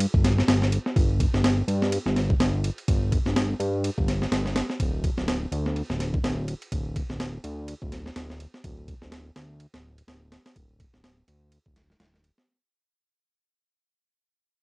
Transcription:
0.00 ride
0.14 analog synth bass G1, kick
0.24 snare, ride
0.38 snare
0.48 analog synth bass G1, snare, ride
0.62 snare
0.72 ride
0.86 snare
0.96 analog synth bass G1, kick, ride
1.20 kick, ride
1.34 analog synth bass G1, snare
1.44 snare, ride
1.68 analog synth bass G2, ride
1.82 snare
1.92 ride
2.06 analog synth bass G1, snare
2.16 snare, ride
2.30 kick
2.40 analog synth bass G1, snare, ride
2.64 ride
2.78 ride
2.88 analog synth bass G1, kick, ride
3.12 kick, ride
3.26 analog synth bass G1, snare
3.36 snare, ride
3.60 analog synth bass G2, ride
3.84 ride
3.98 analog synth bass G1, kick
4.08 snare, ride
4.22 snare
4.32 analog synth bass G1, snare, ride
4.46 snare
4.56 snare, ride
4.70 snare
4.80 analog synth bass D1, kick, ride
5.04 kick, ride
5.18 analog synth bass D1, snare
5.28 snare, ride
5.52 analog synth bass D2, ride
5.66 snare
5.76 ride
5.90 analog synth bass D1, snare
6.00 snare, ride
6.14 kick
6.24 analog synth bass D1, snare, ride
6.48 ride
6.62 ride
6.72 analog synth bass D1, kick, ride
6.96 kick, ride
7.10 analog synth bass D1, snare
7.20 snare, ride
7.44 analog synth bass D2, ride
7.68 ride
7.82 analog synth bass D1, kick
7.92 snare, ride
8.06 snare
8.16 analog synth bass D1, snare, ride
8.30 snare
8.40 ride
8.54 snare
8.64 analog synth bass D1, kick, ride
8.88 kick, ride
9.02 analog synth bass D1, snare
9.12 snare, ride
9.36 analog synth bass D2, snare, ride
9.60 ride
9.74 analog synth bass D1, snare, ride
9.98 ride
10.08 analog synth bass D1, snare, ride
10.32 snare, ride
10.46 snare, ride
10.56 analog synth bass D1, kick, ride
10.80 kick, ride
10.94 analog synth bass D1, snare
11.04 snare, ride
11.28 analog synth bass D2, ride
11.52 ride
11.66 analog synth bass D1, kick
11.76 snare, ride
11.90 snare
12.00 analog synth bass D1, snare, ride
12.14 snare
12.24 ride
12.38 snare

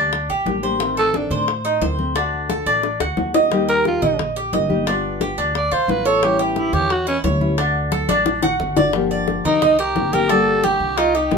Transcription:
Already playing: upright bass D2, nylon-string guitar D3 G3 A#3 D4 G4, cuban tres D4
0.12 muted nylon-string guitar stroke, high bongo, high conga
0.29 upright bass A#1, cuban tres G4, high bongo, high conga
0.46 upright bass A1, nylon-string guitar G3 A#3 D4 G4, high bongo, low bongo, high conga
0.63 nylon-string guitar G3 A#3 D4 G4, cuban tres C5, high bongo
0.79 nylon-string guitar D#3 A3 C4, high bongo, high conga
0.97 cuban tres A4, alto saxophone A4, high conga
1.14 alto saxophone D4, high bongo, high conga
1.30 upright bass A2, cuban tres C5, high bongo, high conga, low conga
1.48 muted nylon-string guitar stroke, high bongo
1.65 cuban tres D#4, high bongo, high conga
1.81 upright bass D2, nylon-string guitar D#3 A3 C4, cuban tres C5, high bongo, low bongo, high conga
1.99 nylon-string guitar A3 C4, high bongo, high conga
2.15 nylon-string guitar D3 A3 D4 F#4, cuban tres D4, high bongo
2.33 high conga
2.50 cuban tres A4, high bongo, high conga
2.66 upright bass A1, cuban tres D4, high bongo, high conga
2.83 muted nylon-string guitar stroke, high bongo, high conga
3.00 upright bass D2, cuban tres F#4, high bongo, high conga
3.17 upright bass D#2, nylon-string guitar D3 A3 D4 F#4, low bongo, high conga
3.34 nylon-string guitar A3 D4 F#4, cuban tres D#5, low bongo
3.50 nylon-string guitar D#3 G3 A#3 D#4 G4, high bongo, high conga
3.68 cuban tres A#4, alto saxophone A#4, high conga
3.85 alto saxophone F4, high bongo, high conga
4.02 upright bass A#1, cuban tres D#5, high bongo, high conga, low conga
4.19 muted nylon-string guitar stroke, high bongo, high conga, low conga
4.36 cuban tres G4, high bongo, high conga
4.53 upright bass G1, nylon-string guitar G3 A#3 D#4 G4, cuban tres D#5, high bongo, low bongo, high conga
4.69 nylon-string guitar G3 A#3 D#4 G4, high bongo, high conga
4.86 nylon-string guitar G3 B3 F4, cuban tres D4, high bongo, high conga
5.04 high conga
5.21 cuban tres G4, high bongo, high conga
5.38 upright bass D2, cuban tres D4, high bongo, high conga
5.54 alto saxophone D5, muted nylon-string guitar stroke, high bongo, high conga
5.71 upright bass B1, cuban tres F4, alto saxophone C5, high bongo, high conga
5.88 upright bass A1, nylon-string guitar G3 B3 F4, alto saxophone B4, high bongo, low bongo, high conga
6.05 nylon-string guitar B3 F4, alto saxophone A4, cuban tres C#5, high bongo
6.21 nylon-string guitar E3 G3 C#4 E4, alto saxophone G4, high bongo, high conga
6.39 alto saxophone B3, cuban tres G4, high conga
6.56 alto saxophone E4, high bongo, high conga
6.73 upright bass E2, alto saxophone G4, cuban tres C#5, high bongo, high conga, low conga
6.89 alto saxophone F#4, muted nylon-string guitar stroke, high bongo, high conga
7.07 alto saxophone C#4, cuban tres E4, high bongo, high conga
7.23 upright bass D2, nylon-string guitar E3 G3 C#4 E4, cuban tres C#5, high bongo, low bongo, high conga
7.41 nylon-string guitar G3 C#4 E4, high bongo, high conga
7.57 nylon-string guitar D3 A3 D4 F#4, cuban tres D4, high bongo, high conga
7.75 high conga
7.92 cuban tres A4, high bongo, high conga
8.09 upright bass A1, cuban tres D4, high bongo, high conga
8.25 muted nylon-string guitar stroke, low bongo, high conga
8.43 cuban tres F#4, low bongo, low conga
8.59 upright bass G1, nylon-string guitar D3 A3 D4 F#4, low conga
8.76 nylon-string guitar A3 D4 F#4, cuban tres D5, low bongo, low conga
8.93 nylon-string guitar D3 F3 A#3 D4 G4, high bongo, high conga
9.11 cuban tres D5, high conga
9.28 high bongo, high conga
9.45 upright bass C2, alto saxophone D#4, cuban tres A#4, high bongo, high conga, low conga
9.62 cuban tres D#5, muted nylon-string guitar stroke, high bongo, high conga, low conga
9.79 alto saxophone G4, cuban tres A#4, high bongo, high conga
9.95 upright bass G1, nylon-string guitar D#3 A#3 C4 G4, high bongo, low bongo, high conga
10.13 nylon-string guitar D#3 A#3 C4 G4, cuban tres G4, alto saxophone A#4, high bongo, high conga
10.29 nylon-string guitar D3 G3 A#3 D4 G4, cuban tres D4, alto saxophone A4, high bongo, high conga
10.48 high conga
10.64 cuban tres G4, alto saxophone G4, high bongo, high conga
10.80 upright bass C2, high bongo, high conga
10.97 cuban tres D#4, alto saxophone F4, muted nylon-string guitar stroke, high bongo, high conga
11.14 alto saxophone D#4, cuban tres G4, high bongo, high conga
11.31 upright bass G1, nylon-string guitar D#3 A#3 C4 G4, high bongo, low bongo, high conga

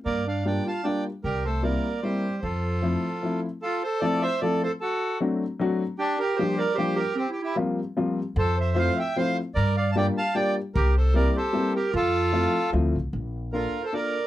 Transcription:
0.05 upright bass G2, clarinet A#3, accordion A#4 D5
0.27 clarinet D4, accordion D5 F5
0.45 upright piano G3 A#3 D4 F4, clarinet D4, accordion D5 G5
0.66 clarinet F4, accordion F5 A5
0.84 upright piano G3 A#3 D4 F4, clarinet D4, accordion D5 G5
1.24 upright bass C2, clarinet G3, accordion G4 A#4
1.45 clarinet A3, accordion A4 C5
1.63 upright piano G3 A#3 C4 E4, clarinet A#3, accordion A#4 D5
2.03 upright piano G3 A#3 C4 E4, clarinet G3, accordion G4 C5
2.42 upright bass F2, clarinet F3, accordion F4 A4
2.82 upright piano F3 A3 C4 E4
3.23 upright piano F3 A3 C4 E4
3.62 accordion F4 A4, clarinet F4
3.84 accordion A4 C5, clarinet A4
4.00 upright piano F3 A3 C4 E4 F4, accordion A4 D5, clarinet A4
4.22 accordion C5 E5, clarinet C5
4.41 upright piano F3 A3 C4 E4 F4, accordion A4 D5, clarinet A4
4.63 clarinet A4, accordion A4 C5
4.81 accordion F#4 A4, clarinet F#4
5.20 upright piano F#3 A3 C4 D4 F#4
5.60 upright piano F#3 A3 C4 D4 F#4
5.98 clarinet D4, accordion D4 G4
6.19 clarinet G4, accordion G4 A#4
6.36 upright piano F3 G3 A#3, clarinet G4, accordion G4 C5
6.40 upright piano D4 F4
6.57 clarinet A#4, accordion A#4 D5
6.75 upright piano F3 G3 A#3 D4, clarinet G4, accordion G4 C5
6.79 upright piano F4
6.96 clarinet G4, accordion G4 A#4
7.15 clarinet C4, accordion C4 G4
7.29 clarinet E4, accordion G4
7.41 clarinet E4, accordion E4 G4
7.56 upright piano F3 G3 A#3 C4 F4
7.97 upright piano F3 G3 A#3 C4 F4
8.36 upright bass F2, clarinet A4, accordion A4 C5
8.57 clarinet C5, accordion C5 E5
8.75 upright piano F3 A3 C4 E4 F4, clarinet C5, accordion C5 F5
8.96 clarinet E5, accordion E5 G5
9.16 upright piano F3 A3 C4 E4 F4, clarinet C5, accordion C5 F5
9.55 upright bass G2, accordion A#4 D5, clarinet A#4
9.77 accordion D5 F5, clarinet D5
9.92 clarinet F5, accordion A5
9.96 upright piano G3 A#3 D4 F4 G4, clarinet D5, accordion D5 G5
10.18 accordion F5 A5, clarinet F5
10.35 upright piano G3 A#3 D4 F4 G4, accordion D5 G5, clarinet D5
10.75 upright bass C2, clarinet G4, accordion G4 A#4
10.97 clarinet A4, accordion A4 C5
11.14 upright piano G3 A#3 C4 E4 G4, accordion A#4 D5, clarinet A#4
11.36 clarinet G4, accordion A4 C5
11.53 upright piano G3 A#3 C4 E4 G4
11.75 accordion G4 A#4, clarinet G4
11.93 upright bass F2, clarinet F4, accordion F4 A4
12.32 upright piano F3 A3 C4 E4 F4
12.72 upright bass D2, upright piano F3 A3 C4 E4 F4
12.95 upright bass C2
13.13 upright bass A#1
13.53 upright piano A#3 D4 F4 A4, clarinet F4, accordion F4 A#4
13.83 clarinet A4, accordion A4 C5
13.93 upright piano A#3 D4 F4 A4, clarinet A#4, accordion A#4 D5

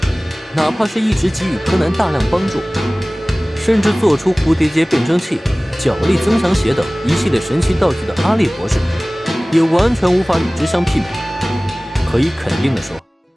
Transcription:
0.02 picked electric bass E2, kick, ride
0.31 ride
0.58 snare, ride
0.85 ride
1.12 picked electric bass C2, kick, ride
1.40 electric slide guitar C5, ride
1.55 electric slide guitar A4
1.66 picked electric bass E2, snare, ride
1.83 electric slide guitar G4
1.94 ride
2.20 picked electric bass A1, electric slide guitar A4, kick, ride
2.35 snare
2.47 picked electric bass A1, ride
2.74 picked electric bass G1, snare, ride
3.01 picked electric bass A1, ride
3.29 picked electric bass D#2, kick, ride
3.56 ride
3.72 snare
3.82 picked electric bass G2, snare, ride
4.10 picked electric bass A1, ride
4.37 picked electric bass E2, kick, ride
4.64 ride
4.91 snare, ride
5.19 ride
5.45 picked electric bass C2, kick, ride
5.73 electric slide guitar C5, ride
5.89 electric slide guitar A4
5.99 picked electric bass E2, snare
6.14 electric slide guitar G4, snare
6.29 snare
6.43 snare
6.54 picked electric bass A1, electric slide guitar A4, kick, ride
6.70 snare
6.80 picked electric bass A1, ride
7.06 picked electric bass G1, ride
7.10 snare
7.34 picked electric bass A1, ride
7.62 picked electric bass D#2, kick, ride
7.90 ride
8.16 picked electric bass G2, snare, ride
8.43 picked electric bass A1, electric slide guitar C5, ride
8.71 picked electric bass E2, kick, ride
8.88 snare
8.99 electric slide guitar A4, ride
9.25 electric slide guitar E4, snare, ride
9.52 electric slide guitar E4, ride
9.79 picked electric bass C2, kick, ride
10.07 ride
10.32 picked electric bass E2, electric slide guitar A4, snare, ride
10.46 electric slide guitar C5
10.59 electric slide guitar E5, ride
10.74 electric slide guitar G5
10.86 picked electric bass A1, kick, ride
11.03 snare
11.13 picked electric bass A1, electric slide guitar A5, ride
11.40 picked electric bass G1, snare, ride
11.67 picked electric bass A1, ride
11.95 picked electric bass D#2, kick, ride
12.23 ride
12.49 picked electric bass G2, snare, ride
12.77 picked electric bass A1, ride

